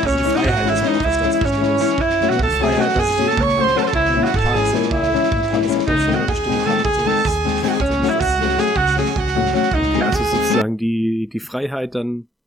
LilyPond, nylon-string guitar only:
\new Staff \with { instrumentName = "Nylon-string guitar" } { \time 5/8 \key cis \minor \tempo 4 = 155 r8 <e gis cis' e'>8 r8 <e gis cis' e'>8 <e gis cis' e'>8 | r8 <e gis cis' e'>8 r8 <e gis cis' e'>8 <e gis cis' e'>8 | r8 <fis a cis' fis'>8 r8 <fis a cis' fis'>8 <fis a cis' fis'>8 | r8 <fis a cis' fis'>8 r8 <fis a cis' fis'>8 <fis a cis' fis'>8 |
r8 <e gis cis' e'>8 r8 <e gis cis' e'>8 <e gis cis' e'>8 | r8 <e gis cis' e'>8 r8 <e gis cis' e'>8 <e gis cis' e'>8 | r8 <dis gis bis dis'>8 r8 <dis gis bis dis'>8 <dis gis bis dis'>8 | r8 <dis gis bis dis'>8 r8 <dis gis bis dis'>8 <dis gis bis dis'>8 |
r8 <fis a cis' fis'>8 r8 <fis a cis' fis'>8 <fis a cis' fis'>8 | r8 <fis a cis' fis'>8 r8 <fis a cis' fis'>8 <fis a cis' fis'>8 | r8 <gis bis dis' gis'>8 r8 <gis bis dis' gis'>8 <gis bis dis' gis'>8 | }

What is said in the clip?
Also die Freiheit ist mir auch was ganz Wichtiges. Ja. Die Freiheit, dass ich eben mir meinen Tag selber, meinen Tagesablauf selber bestimmen kann und so, das ist für mich was sehr Wichtiges, ja. Mhm. Okay, also sozusagen die, die Freiheit dann